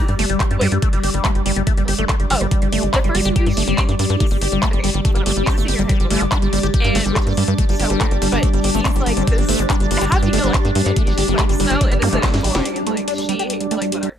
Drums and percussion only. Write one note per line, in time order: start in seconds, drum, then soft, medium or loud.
0.08 closed hi-hat medium
0.19 open hi-hat loud
0.30 closed hi-hat medium
0.40 kick loud
0.40 clap loud
0.40 closed hi-hat medium
0.51 closed hi-hat medium
0.61 open hi-hat medium
0.72 closed hi-hat medium
0.82 kick loud
0.82 closed hi-hat medium
0.93 closed hi-hat medium
1.04 open hi-hat loud
1.14 closed hi-hat medium
1.25 kick loud
1.25 clap loud
1.25 closed hi-hat loud
1.35 closed hi-hat medium
1.46 open hi-hat medium
1.56 closed hi-hat medium
1.67 kick loud
1.67 closed hi-hat loud
1.77 closed hi-hat medium
1.88 open hi-hat loud
1.99 closed hi-hat medium
2.09 kick loud
2.09 clap loud
2.09 closed hi-hat medium
2.20 closed hi-hat medium
2.30 open hi-hat loud
2.41 closed hi-hat medium
2.51 kick loud
2.51 closed hi-hat medium
2.62 closed hi-hat medium
2.72 open hi-hat loud
2.83 closed hi-hat soft
2.94 kick loud
2.94 clap loud
2.94 closed hi-hat medium
3.04 closed hi-hat medium
3.15 open hi-hat loud
3.25 closed hi-hat medium
3.36 kick loud
3.36 closed hi-hat medium
3.46 closed hi-hat soft
3.57 open hi-hat loud
3.68 closed hi-hat medium
3.78 kick loud
3.78 clap loud
3.78 closed hi-hat medium
3.89 closed hi-hat medium
3.99 open hi-hat medium
4.10 closed hi-hat medium
4.20 kick loud
4.20 closed hi-hat medium
4.31 closed hi-hat soft
4.41 open hi-hat loud
4.52 closed hi-hat medium
4.63 kick loud
4.63 clap loud
4.63 closed hi-hat medium
4.73 closed hi-hat medium
4.84 open hi-hat medium
4.94 closed hi-hat medium
5.05 kick loud
5.05 closed hi-hat medium
5.15 closed hi-hat soft
5.26 open hi-hat loud
5.37 closed hi-hat soft
5.47 kick loud
5.47 clap loud
5.47 closed hi-hat medium
5.58 closed hi-hat soft
5.68 open hi-hat loud
5.79 closed hi-hat soft
5.89 kick loud
5.89 closed hi-hat medium
6.00 closed hi-hat medium
6.11 open hi-hat loud
6.21 closed hi-hat soft
6.32 kick loud
6.32 clap loud
6.32 closed hi-hat medium
6.42 closed hi-hat medium
6.53 open hi-hat medium
6.63 closed hi-hat medium
6.74 kick loud
6.74 closed hi-hat medium
6.84 closed hi-hat soft
6.95 open hi-hat loud
7.06 closed hi-hat medium
7.16 kick loud
7.16 clap loud
7.16 closed hi-hat medium
7.27 closed hi-hat medium
7.37 open hi-hat medium
7.48 closed hi-hat medium
7.58 kick loud
7.58 closed hi-hat medium
7.69 closed hi-hat medium
7.80 open hi-hat loud
7.90 closed hi-hat soft
8.01 kick loud
8.01 clap loud
8.01 closed hi-hat medium
8.11 closed hi-hat medium
8.22 open hi-hat medium
8.32 closed hi-hat medium
8.43 kick loud
8.43 closed hi-hat medium
8.53 closed hi-hat medium
8.64 open hi-hat loud
8.75 closed hi-hat medium
8.85 kick loud
8.85 clap loud
8.85 closed hi-hat medium
8.96 closed hi-hat medium
9.06 open hi-hat medium
9.17 closed hi-hat medium
9.27 kick loud
9.27 closed hi-hat loud
9.38 closed hi-hat medium
9.49 open hi-hat loud
9.59 closed hi-hat medium
9.70 kick loud
9.70 clap loud
9.70 closed hi-hat medium
9.80 closed hi-hat medium
9.91 open hi-hat medium
10.01 closed hi-hat medium
10.12 kick loud
10.12 closed hi-hat loud
10.23 closed hi-hat medium
10.33 open hi-hat loud
10.44 closed hi-hat medium
10.54 kick loud
10.54 clap loud
10.54 closed hi-hat medium
10.65 closed hi-hat medium
10.75 open hi-hat medium
10.86 closed hi-hat medium
10.96 kick loud
10.96 closed hi-hat loud
11.07 closed hi-hat medium
11.18 open hi-hat loud
11.28 closed hi-hat medium
11.39 kick loud
11.39 clap loud
11.39 closed hi-hat loud
11.49 closed hi-hat medium
11.60 open hi-hat medium
11.70 closed hi-hat medium
11.81 kick loud
11.81 closed hi-hat loud
11.92 closed hi-hat medium
12.02 open hi-hat loud
12.13 closed hi-hat medium
12.23 kick loud
12.23 snare medium
12.23 clap loud
12.23 closed hi-hat loud
12.34 snare medium
12.34 closed hi-hat medium
12.44 open hi-hat medium
12.55 snare medium
12.55 closed hi-hat medium
12.65 closed hi-hat loud
12.76 closed hi-hat medium
12.87 closed hi-hat medium
12.97 closed hi-hat medium
13.08 closed hi-hat medium
13.18 closed hi-hat medium
13.29 closed hi-hat medium
13.39 closed hi-hat medium
13.50 closed hi-hat medium
13.61 closed hi-hat medium
13.71 closed hi-hat medium
13.82 closed hi-hat medium
13.92 closed hi-hat medium
14.03 closed hi-hat medium